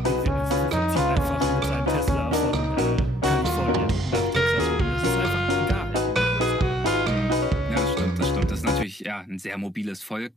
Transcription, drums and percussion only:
0.05 closed hi-hat
0.26 kick
0.51 closed hi-hat
0.71 cross-stick
0.96 closed hi-hat
1.17 kick
1.41 closed hi-hat
1.62 cross-stick
1.88 open hi-hat
2.08 kick, hi-hat pedal
2.33 closed hi-hat
2.53 cross-stick
2.78 closed hi-hat
2.98 kick
3.23 closed hi-hat
3.44 snare
3.59 mid tom
3.74 floor tom
3.89 kick, crash
4.14 closed hi-hat
4.35 cross-stick
4.60 closed hi-hat
4.79 kick
5.04 closed hi-hat
5.25 cross-stick
5.50 closed hi-hat
5.70 kick
5.95 closed hi-hat
6.16 cross-stick
6.41 closed hi-hat
6.61 kick
6.86 closed hi-hat
7.07 cross-stick
7.32 closed hi-hat
7.52 kick
7.77 closed hi-hat
7.97 cross-stick
8.22 closed hi-hat
8.42 kick
8.67 closed hi-hat

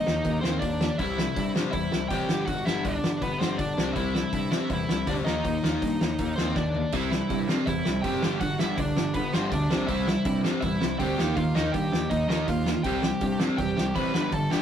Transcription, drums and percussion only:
0.07 snare
0.24 kick, open hi-hat
0.44 snare
0.62 kick, open hi-hat
0.81 snare
0.99 kick, open hi-hat
1.18 snare
1.36 kick, open hi-hat
1.56 snare
1.73 kick, open hi-hat
1.92 snare
2.10 kick, open hi-hat
2.29 snare
2.47 kick, open hi-hat
2.67 snare
2.85 kick, open hi-hat
3.04 snare
3.22 kick, open hi-hat
3.41 snare
3.59 kick, open hi-hat
3.78 snare
3.96 kick, open hi-hat
4.15 snare
4.33 kick, open hi-hat
4.52 snare
4.70 kick, open hi-hat
4.89 snare
5.07 kick, open hi-hat
5.26 snare
5.45 kick, open hi-hat
5.64 snare
5.82 kick, open hi-hat
6.01 snare
6.18 kick, open hi-hat
6.38 snare
6.56 kick, snare
6.74 floor tom
6.92 kick, open hi-hat, crash
7.12 snare
7.30 kick, open hi-hat
7.49 snare
7.67 kick, open hi-hat
7.85 snare
8.04 kick, open hi-hat
8.23 snare
8.40 kick, open hi-hat
8.59 snare
8.78 kick, open hi-hat
8.96 snare
9.14 kick, open hi-hat
9.33 snare
9.52 kick, open hi-hat
9.71 snare
9.88 kick, open hi-hat
10.07 snare
10.25 kick, open hi-hat
10.44 snare
10.62 kick, open hi-hat
10.82 snare
11.00 kick, open hi-hat
11.19 snare
11.37 kick, open hi-hat
11.56 snare
11.74 kick, open hi-hat
11.93 snare
12.11 kick, open hi-hat
12.30 snare
12.48 kick, open hi-hat
12.66 snare
12.84 kick, open hi-hat
13.03 snare
13.21 kick, open hi-hat
13.40 snare
13.58 kick, open hi-hat
13.78 snare
13.96 kick, open hi-hat
14.14 snare
14.32 kick, open hi-hat
14.51 snare

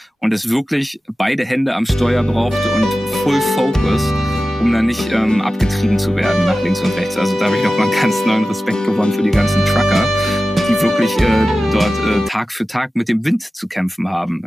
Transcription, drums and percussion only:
1.89 kick
3.13 cross-stick
3.75 kick
4.99 cross-stick
5.61 kick
6.85 cross-stick
9.33 kick, closed hi-hat
9.95 snare, closed hi-hat
10.57 snare, closed hi-hat
11.19 kick, closed hi-hat
11.80 snare, closed hi-hat

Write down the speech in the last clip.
und es wirklich beide Hände am Steuer brauchte und Full Focus um dann nicht ähm, abgetrieben zu werden nach links und rechts. Also da habe ich noch mal einen ganz neuen Respekt gewonnen für die ganzen Trucker, die wirklich äh, dort äh, Tag für Tag mit dem Wind zu kämpfen haben.